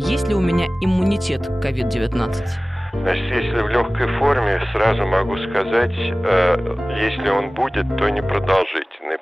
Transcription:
0.03 fingered electric bass C2, grand piano C4 F4 A4 D5
0.43 grand piano C4 F4 A4 C5
0.52 fingered electric bass F1, grand piano C6
0.84 fingered electric bass G1, grand piano A5
1.00 fingered electric bass F1, grand piano C4 F4 A4 E5
1.40 grand piano C4 F4 A4 E5
1.48 fingered electric bass G1
1.79 grand piano C4 F4 A4 E5
1.97 fingered electric bass A1
2.12 grand piano C4 F4 A4 D5
2.28 fingered electric bass G1, grand piano E5
2.45 fingered electric bass F1, grand piano G5
2.76 grand piano A5
2.93 fingered electric bass G1, grand piano G2 A#3 F4 G4 D5
3.32 grand piano A#3 F4 G4 A4
3.41 fingered electric bass A#1
3.72 grand piano A#3 F4 G4 E5
3.88 fingered electric bass A1
4.04 grand piano A#3 F4 G4 D5
4.20 fingered electric bass G1
4.37 fingered electric bass A#1, grand piano D6
4.68 grand piano G5
4.84 fingered electric bass A#1, grand piano A#2 A#3 F4 A4 D5
5.24 grand piano A#3 F4 A4 D5
5.33 fingered electric bass D2
5.64 grand piano A#3 F4 A4 E5
5.81 fingered electric bass F2
5.97 grand piano A#3 F4 A4 D5
6.29 fingered electric bass A#1, grand piano A#3 F4 A4 F5
6.78 fingered electric bass C2, grand piano C3 C4 F4 A4 F5
7.17 grand piano C4 F4 A4 G5
7.26 fingered electric bass D2, grand piano A5
7.57 grand piano F5
7.73 fingered electric bass C2, grand piano C3
7.89 grand piano C4 G4 A#4 E5
8.05 fingered electric bass A#1
8.21 fingered electric bass G1, grand piano C4 G4 A#4 E5

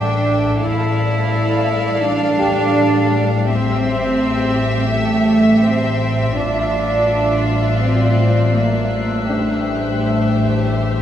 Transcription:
Already playing: synth drone A1, double bass section A1, cello section D4, violin section A4 E5 G5, grand piano D5 D6
0.60 synth drone A1, double bass section A1, cello section E4, violin section A4 D5 F5
2.04 cello section D4
2.38 grand piano G4 G5
3.47 cello section C4, violin section G4 E5
4.91 cello section A3
5.63 cello section C4
6.35 synth drone A1, double bass section A1, cello section D4, violin section F4 D5 E6 C7
7.09 violin section F#6
7.81 cello section C4
8.55 cello section A#3
9.27 cello section A3, grand piano D4 D5, violin section G4 C5 E5
10.41 grand piano E5
10.68 violin section G6

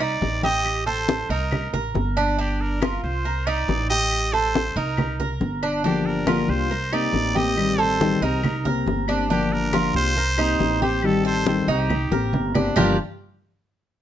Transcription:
Already playing: upright bass C2
0.00 cuban tres D#4, muted trumpet D5, high conga, claves
0.21 upright bass A1, high conga
0.43 cuban tres G4, muted trumpet D#5, high conga
0.65 high conga, claves
0.86 cuban tres A4, muted trumpet C5, high conga
1.09 high conga
1.29 upright bass C2, cuban tres D#4, muted trumpet A#4
1.52 high conga, low conga, claves
1.73 upright bass A1, cuban tres A#4, high conga, low conga
1.95 upright bass G1, high conga
2.17 cuban tres D4, high conga, claves
2.39 cuban tres D4, muted trumpet G4, high conga
2.61 muted trumpet A#4, high conga
2.82 cuban tres F4, high conga, claves
3.03 upright bass C2, muted trumpet C5, high conga
3.25 cuban tres A#4, high conga
3.46 cuban tres D#4, muted trumpet D5, high conga, claves
3.68 upright bass A1, high conga
3.90 cuban tres G4, muted trumpet D#5
4.11 high conga, claves
4.33 cuban tres A4, muted trumpet C5, high conga
4.55 high conga
4.76 upright bass C2, cuban tres D#4, muted trumpet A#4
4.98 high conga, low conga, claves
5.20 cuban tres A#4, high conga, low conga
5.40 upright bass G1, high conga
5.63 cuban tres D4, high conga, claves
5.84 steel-string acoustic guitar D3 F3 A#3 D4 G4, cuban tres D4, muted trumpet G4, high conga
6.06 muted trumpet A#4, high conga
6.27 steel-string acoustic guitar D3 F3 A#3 D4 G4, cuban tres F4, high conga, claves
6.48 upright bass C2, steel-string acoustic guitar A#3 D4 G4, muted trumpet C5, high conga
6.70 cuban tres A#4, muted steel-string acoustic guitar stroke, high conga
6.92 steel-string acoustic guitar A#3 C4 G4, cuban tres D#4, muted trumpet D5, high conga, claves
7.13 upright bass A1, high conga
7.35 steel-string acoustic guitar A#3 C4 G4, cuban tres G4, muted trumpet D#5, high conga
7.56 steel-string acoustic guitar D#3 G3 C4 G4, high conga, claves
7.78 cuban tres A4, muted trumpet C5, high conga
8.00 steel-string acoustic guitar D#3 G3 C4 G4, high conga
8.21 upright bass C2, steel-string acoustic guitar G3 C4 G4, cuban tres D#4, muted trumpet A#4
8.43 muted steel-string acoustic guitar stroke, high conga, low conga, claves
8.65 steel-string acoustic guitar A#3 C4 G4, cuban tres A#4, high conga, low conga
8.86 upright bass G1, high conga
9.08 steel-string acoustic guitar A#3 C4 G4, cuban tres D4, high conga, claves
9.30 steel-string acoustic guitar D3 F3 A#3 D4 G4, cuban tres D4, muted trumpet G4, high conga
9.52 muted trumpet A#4, high conga
9.73 steel-string acoustic guitar D3 F3 A#3 D4 G4, cuban tres F4, high conga, claves
9.94 upright bass C2, steel-string acoustic guitar A#3 D4 G4, muted trumpet C5, high conga
10.16 cuban tres A#4, muted steel-string acoustic guitar stroke, high conga
10.37 steel-string acoustic guitar A#3 C4 G4, cuban tres D#4, high conga, claves
10.59 upright bass A1, high conga
10.81 steel-string acoustic guitar A#3 C4 G4, cuban tres G4, muted trumpet C5, high conga
11.02 steel-string acoustic guitar D#3 G3 C4 G4, muted trumpet A4, high conga, claves
11.25 cuban tres A4, muted trumpet C5, high conga
11.46 steel-string acoustic guitar D#3 G3 C4 G4, muted trumpet C5, high conga
11.67 upright bass C2, steel-string acoustic guitar G3 C4 G4, cuban tres D#4, muted trumpet G4
11.90 muted steel-string acoustic guitar stroke, high conga, low conga, claves
12.11 upright bass A1, steel-string acoustic guitar A#3 C4 G4, cuban tres A#4, high conga
12.33 upright bass G1, low conga
12.55 steel-string acoustic guitar A#3 C4 G4, cuban tres D4, low conga, claves
12.76 upright bass G1, steel-string acoustic guitar G2 D3 F3 A#3 D4 G4, cuban tres G3 D4 F4, muted trumpet A#4, low conga, claves

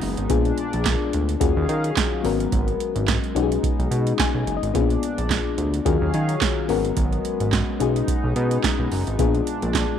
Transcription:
Already playing: analog synth pad G#3 B3 D#4, fm electric piano C#4 D#4 F#4 G#4
0.02 analog synth bass F#1, open hi-hat
0.17 analog synth bass G#1, closed hi-hat
0.29 analog synth bass A#1, analog synth pad A#2 D4, fm electric piano B3 D4 F4 G#4, kick, closed hi-hat
0.45 closed hi-hat
0.58 closed hi-hat
0.73 analog synth bass A#1, closed hi-hat
0.85 kick, snare, clap, closed hi-hat
1.13 analog synth bass D2, closed hi-hat
1.29 closed hi-hat
1.40 analog synth bass D#2, analog synth pad D#3 F#3 C#4 G#4 F5, fm electric piano C#4 F4 F#4 G#4, kick, closed hi-hat
1.57 analog synth bass D#2
1.69 analog synth bass D#3, closed hi-hat
1.84 closed hi-hat
1.96 kick, snare, clap, closed hi-hat
2.23 analog synth bass G#1, analog synth pad G#3 B3, fm electric piano B3 C#4 F#4 A#4, open hi-hat
2.40 closed hi-hat
2.52 analog synth bass G#1, kick, closed hi-hat
2.68 closed hi-hat
2.80 closed hi-hat
2.95 analog synth bass G#1, closed hi-hat
3.08 kick, snare, clap, closed hi-hat
3.24 closed hi-hat
3.35 analog synth bass B1, analog synth pad B3 D#4, fm electric piano C#4 D#4 F#4 G4, closed hi-hat
3.43 fm electric piano G#4
3.52 closed hi-hat
3.63 kick, closed hi-hat
3.79 analog synth bass B1, closed hi-hat
3.91 analog synth bass B2, closed hi-hat
4.07 closed hi-hat
4.19 fm electric piano G#5, kick, snare, clap, closed hi-hat
4.34 analog synth bass B1
4.47 analog synth bass F#1, closed hi-hat
4.57 fm electric piano D#5
4.62 analog synth bass G#1, closed hi-hat
4.74 analog synth bass A#1, analog synth pad A#2 D4, fm electric piano B3 C#4 F4 G#4, kick, closed hi-hat
4.81 fm electric piano D4
4.90 closed hi-hat
5.03 closed hi-hat
5.18 analog synth bass A#1, closed hi-hat
5.30 kick, snare, clap, closed hi-hat
5.58 analog synth bass D2, closed hi-hat
5.74 closed hi-hat
5.85 analog synth bass D#2, analog synth pad D#3 F#3 C#4 G#4 F5, fm electric piano C#4 F4 F#4 G#4, kick, closed hi-hat
6.01 analog synth bass D#2
6.14 analog synth bass D#3, closed hi-hat
6.29 closed hi-hat
6.41 kick, snare, clap, closed hi-hat
6.68 analog synth bass G#1, analog synth pad G#3 B3, fm electric piano B3 C#4 F#4 A#4, open hi-hat
6.85 closed hi-hat
6.97 analog synth bass G#1, kick, closed hi-hat
7.13 closed hi-hat
7.25 closed hi-hat
7.40 analog synth bass G#1, closed hi-hat
7.52 kick, snare, clap, closed hi-hat
7.80 analog synth bass B1, fm electric piano C#4 D#4 F#4 G#4, analog synth pad D#4, closed hi-hat
7.96 closed hi-hat
8.08 kick, closed hi-hat
8.24 analog synth bass B1
8.36 analog synth bass B2, closed hi-hat
8.51 closed hi-hat
8.63 kick, snare, clap, closed hi-hat
8.79 analog synth bass B1
8.92 analog synth bass F#1, open hi-hat
9.07 analog synth bass G#1, closed hi-hat
9.19 analog synth bass A#1, analog synth pad A#2 D4, fm electric piano B3 D4 F4 G#4, kick, closed hi-hat
9.35 closed hi-hat
9.47 closed hi-hat
9.62 analog synth bass A#1, closed hi-hat
9.74 kick, snare, clap, closed hi-hat

